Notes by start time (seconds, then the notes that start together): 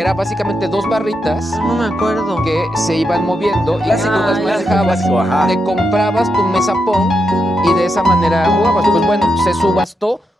0.05 A1 A5
0.25 G#5
0.45 E3 A3 C#4 A5
0.74 B5
0.84 E3 A3 C#4 C#6
1.13 A5
1.22 E2 G#5
1.53 A5
1.61 E3 B3 D4 B5
1.91 C#6
1.99 E3 B3 D4 D6
2.18 B5
2.37 A1 C#6
2.56 B5
2.75 E3 A3 C#4 A5
3.05 G#5
3.15 E3 A3 C#4 A5
3.43 B5
3.53 A1 A5
3.81 F#5
3.90 E3 A3 C#4 E5
4.28 E3 A3 C#4
4.66 F#2 F#5
4.83 F5
5.03 F#3 A#3 C#4 F#5
5.31 G#5
5.41 F#3 A#3 C#4 A#5
5.70 F#5
5.78 G#2 F5
5.96 G#5
6.17 B3 F4 A#5
6.34 B5
6.56 B3 F4 C#6
6.74 B5
6.93 F#2 A#5
7.10 G#5
7.28 A#3 C#4 F#4 A#5
7.57 B5
7.67 A#3 C#4 F#4 C#6
7.97 A#5
8.05 F2 B5
8.24 A#5
8.44 G#3 C#4 G#4 G#5
8.65 B5
8.84 G#3 C#4 G#4 A#5
9.02 G#5
9.22 E2 A#5
9.39 B5
9.60 F#3 C#4 A#4 A#5
9.79 G#5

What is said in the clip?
era básicamente dos barritas Yo no me acuerdo. que se iban moviendo y que tú ah, las manejabas. Clásico, ajá. Te comprabas tu mesa Pong y de esa manera jugabas. Pues bueno, se subastó